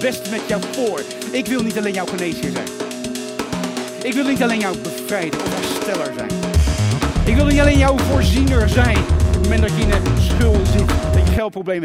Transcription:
Already playing: B3 F#4 G#4 D#5
0.01 ride, high bongo
0.14 closed hi-hat
0.25 closed hi-hat, ride
0.38 snare, closed hi-hat, high bongo
0.49 ride, high conga, low conga
0.62 snare, closed hi-hat, high bongo
0.73 closed hi-hat, ride
0.87 closed hi-hat, ride
0.98 ride, high bongo
1.11 closed hi-hat
1.21 closed hi-hat, ride, high bongo
1.35 closed hi-hat
1.46 ride, high conga
1.59 closed hi-hat, high bongo, low conga
1.70 closed hi-hat, ride
1.83 closed hi-hat, high bongo
1.94 ride
2.07 snare, closed hi-hat
2.18 closed hi-hat, ride, high bongo
2.32 closed hi-hat, high conga
2.43 ride, high bongo, low conga
2.56 snare, closed hi-hat
2.67 closed hi-hat, ride
2.80 snare, closed hi-hat, high bongo
2.91 ride
3.04 closed hi-hat, ride, high bongo, high conga
3.15 closed hi-hat, ride
3.28 closed hi-hat
3.39 snare, ride, high bongo, high conga
3.52 snare, closed hi-hat, ride, low conga
3.63 snare, closed hi-hat, ride, high bongo
3.77 snare, closed hi-hat, ride
3.88 ride
4.01 closed hi-hat, high bongo
4.12 closed hi-hat, ride
4.25 snare, closed hi-hat, high bongo
4.35 ride, high conga, low conga
4.50 snare, closed hi-hat
4.60 closed hi-hat, ride, high bongo
4.74 closed hi-hat, ride, high conga
4.85 ride, high bongo
4.98 closed hi-hat
5.09 closed hi-hat, ride
5.22 closed hi-hat, high bongo
5.33 snare, ride, high conga
5.40 snare, ride
5.46 snare, closed hi-hat, ride, high bongo, low conga
5.52 snare, ride
5.57 snare, closed hi-hat, ride, swell
5.64 snare, ride
5.70 snare, closed hi-hat, ride
5.76 snare, ride
5.81 snare, ride, high bongo
5.94 snare, closed hi-hat, ride
6.05 closed hi-hat, high bongo
6.19 closed hi-hat, high conga
6.30 ride, low conga
6.42 snare, closed hi-hat, high bongo, low conga
6.54 D#2 A#3 F4 F#4 D#5, kick, closed hi-hat, crash, ride, high bongo
6.67 D#2, snare, closed hi-hat, high conga
6.78 G#2, ride
6.91 D#3, closed hi-hat, ride, high bongo, high conga
7.02 C#2, snare, clap, closed hi-hat, ride
7.15 D#1 D#2, closed hi-hat, high bongo
7.26 F2, kick, ride, high conga
7.40 G#2, closed hi-hat, low conga
7.51 closed hi-hat, ride, high bongo
7.64 D#2, closed hi-hat
7.74 D#1 D#3, kick, ride, high bongo
7.88 closed hi-hat
7.99 F2, snare, clap, closed hi-hat, ride
8.12 D#1 A#2, snare, closed hi-hat, high bongo
8.23 F2, kick, ride, high conga, low conga
8.36 D#1, snare, closed hi-hat, high bongo
8.47 D#2, kick, closed hi-hat, ride
8.60 D#2, closed hi-hat, ride, high conga
8.72 G#2, kick, ride, high bongo
8.85 D#3, closed hi-hat
8.96 C#2, snare, clap, closed hi-hat, ride, high bongo
9.09 D#1 D#2, closed hi-hat
9.20 F2, kick, ride, high conga
9.33 G#2, closed hi-hat, high bongo, low conga
9.44 closed hi-hat, ride
9.57 D#2, closed hi-hat, high bongo
9.68 D#3, ride
9.82 D#1, snare, closed hi-hat
9.92 F2, clap, closed hi-hat, ride, high bongo
10.06 A#1 A#2, snare, closed hi-hat, high conga
10.17 F2, kick, ride, high bongo, low conga
10.30 D#1, snare, closed hi-hat, low conga
10.41 D#2, kick, closed hi-hat, ride
10.54 D#2, snare, closed hi-hat, high bongo, high conga
10.65 G#2, ride
10.78 D#3, closed hi-hat, ride, high bongo, high conga
10.89 C#2, snare, clap, closed hi-hat, ride
11.03 D#1 D#2, closed hi-hat
11.13 F2, kick, ride, high bongo, high conga
11.26 G#2, closed hi-hat, low conga

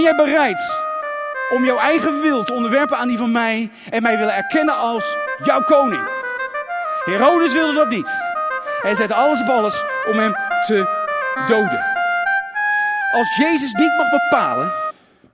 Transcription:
0.06 F5
0.37 F#5
0.53 F5
0.69 D#5
1.02 D5
1.34 C5
1.67 D5
2.01 D#5
4.04 F5
4.35 G5
4.51 F5
4.67 D#5
4.98 D5
5.27 C5
5.42 D#5
5.91 G4
6.07 C5
6.23 B4
6.38 C5
6.54 D5
6.69 F5
6.84 D#5
7.02 C5
7.17 D5
7.48 C5
7.62 B4
7.78 D#5
8.06 G5
8.21 F5
8.35 D#5
8.50 C5
8.66 D5
8.82 A#4
8.96 C5
9.13 F5
9.58 D#5
9.73 D5
9.89 C5
10.04 D5
10.18 D#5
10.35 G5
10.50 F5
10.79 D#5
11.07 D5
11.22 C5
11.36 C4
11.52 G5
11.66 F5
11.80 G5
11.95 F5
12.26 G5
12.55 G#5
13.01 G5
13.16 A5
13.75 F5
14.37 D#5

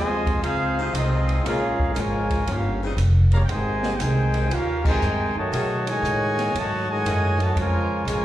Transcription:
Already playing: D#2 C3 F3 G#3 F4 C5 D#5 G#5
0.27 kick, ride
0.41 C#2 G#3 C4 D#4 F4 G#4 C5 F5, ride
0.78 C3 F3 C4 D#4
0.91 C2 G#3 C4 D#4 F4 G#4 D#5, hi-hat pedal, ride
1.29 ride
1.43 A#1 C#3 G#3 A#3 C#4 F4 G#4 A#4 F5, ride
1.79 kick
1.94 G#1 C#3 F3 G#3 A#3 F4, hi-hat pedal, ride
1.98 F4 A#4 C#5 G#5
2.30 kick, ride
2.46 G1 A#3 C#4 F4 F5, ride
2.50 C#4 G4 A#4
2.82 C#3 G3 C4 D#4
2.97 F1, hi-hat pedal, ride
3.32 C#3 G3 A#3 G4 C#5 F5 A#5, ride
3.44 G5
3.48 G#1 C3 D#3 G#3 D#4 C5 G5 G#5, ride
3.83 D#3 G#3 C4 G4, snare
3.96 G5
4.00 C2 C3 D#3 G#3 D#4 C5 G5 G#5, hi-hat pedal, ride
4.33 D#3 G#3 C4 G4, ride
4.50 D#2 C#4 F4 G4 A#4 F5, ride
4.84 C3 D#3 G#3 D#4 C5 G5 G#5, kick, crash
5.02 G2, hi-hat pedal
5.35 D#3 F#3 A3 F#4 C#5 D#5 A5, muted upright bass stroke
5.52 B2 D#3 A3 C#4 G#4, ride
5.87 A2 D#3 G#3 F#4 C#5 D#5 G#5, ride
6.02 A2, hi-hat pedal
6.39 snare, ride
6.54 G#2 D#3 F#3 A3, ride
6.58 F#4 C#5 D#5 A5
6.88 A2 D#3 G#3 F#4 C#5 D#5 G#5
7.05 F#2 D#3 A3 C#4 D#4, hi-hat pedal, ride
7.38 D#3 F#3 A3 C#5 A5, ride
7.42 F#4 D#5
7.56 F2 C#3 F3 G#3 F4 A#4 C#5 G#5, ride
8.05 A#1 C#3 F3 G#3, hi-hat pedal, ride
8.10 F4 A#4 C#5 G#5

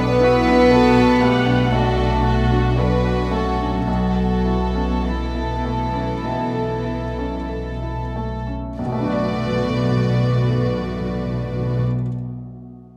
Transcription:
Already playing: B1 B2 B3 D4 B4
0.00 A4
0.23 E4 F#4
0.48 D4
0.71 F#4 A4
0.97 F#4
1.21 A3 G4 F#5
1.45 D4
1.72 B1 A3 D4 F#4 A4
1.97 A4
2.24 F#4
2.51 D4
2.76 F#3 D4 F#4 A4 B4
3.05 F#4
3.31 A3 C#4 A4
3.60 D4
3.87 B1 F#3 B3 F#4 A4
4.16 A4
4.45 E4
4.75 C#4
5.04 E3 E4 A4
5.35 E4
5.65 A3
5.93 C#4
6.24 B1
6.54 A4
6.84 E4
7.19 C#4
7.49 A4
7.82 E4
8.16 A3
8.47 C#4
8.78 B1 B2 A3 F#4 B4 D5
8.85 B2
8.92 B2 A3
8.99 B2 D4
9.05 B2 F#4
9.13 B2 D5
9.19 B2
9.26 B2
9.32 B2
9.39 B2
9.46 B2
9.52 B2
9.58 B2
9.64 B2
9.70 B2
9.77 B2
9.83 B2
9.90 B2
9.96 B2
10.03 B2
10.10 B2
10.16 B2
10.23 B2
10.30 B2
10.36 B2
10.42 B2
10.49 B2
10.56 B2
10.62 B2
10.68 B2
10.75 B2
10.81 B2
10.88 B2
10.94 B2
11.00 B2
11.07 B2
11.13 B2
11.20 B2
11.26 B2
11.33 B2
11.40 B2
11.46 B2
11.52 B2
11.59 B2
11.66 B2
11.72 B2
11.79 B2

